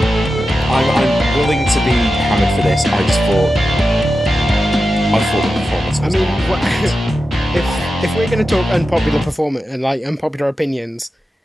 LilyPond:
<<
  \new Staff \with { instrumentName = "Lead electric guitar" } { \time 4/4 \key d \minor \tempo 4 = 127 a'4 r8 c''8 d''8 f''8 g''4 | f''2 r8 d''4 f''8 | d''4 f''8 f''2 r8 | r1 |
r1 | }
  \new Staff \with { instrumentName = "Distorted electric guitar" } { \clef bass \time 4/4 \key d \minor a,8 d,8 d,4 bes,8 d,8 d,8 bes,8 | d,4 g,8 d,8 d,8 a,8 d,8 d,8 | a,8 d,8 d,8 gis,4. d,4 | d,8 d,8 g,8 ees,8 d,8 bes,8 d,8 d,8 |
c8 f,4 d,8 bes,8 d,8 a,8 r8 | }
  \new Staff \with { instrumentName = "Picked electric bass" } { \clef bass \time 4/4 \key d \minor a,,8 d,,8 d,,4 bes,,8 d,,8 d,,8 bes,,8 | d,,4 g,,8 d,,8 d,,8 a,,8 d,,8 d,,8 | a,,8 d,,8 d,,8 gis,,4. d,,4 | d,,8 d,,8 g,,8 ees,,8 d,,8 bes,,8 d,,8 d,,8 |
c,8 f,,4 d,,8 bes,,8 d,,8 a,,8 r8 | }
  \new DrumStaff \with { instrumentName = "Drums" } \drummode { \time 4/4 <bd cymr>8 cymr16 sn16 <bd cymr>8 cymr8 <cymr sn>8 <bd cymr>8 cymr8 <bd cymr>8 | <bd cymr>8 cymr8 <bd cymr>8 cymr8 <cymr sn>8 <bd cymr>8 cymr8 <bd cymr>8 | <bd cymr>8 cymr8 <bd cymr>8 <bd cymr>8 <cymr sn>8 cymr8 <cymr sn>8 <cymr sn>16 sn16 | <hho bd>8 hho8 <hho bd>8 <hho bd>8 <hho sn>8 <hho bd>8 hho8 <hho bd>8 |
<hho bd>8 hho8 hho8 hho8 <hho bd sn>8 hho8 <hho bd>8 hho8 | }
>>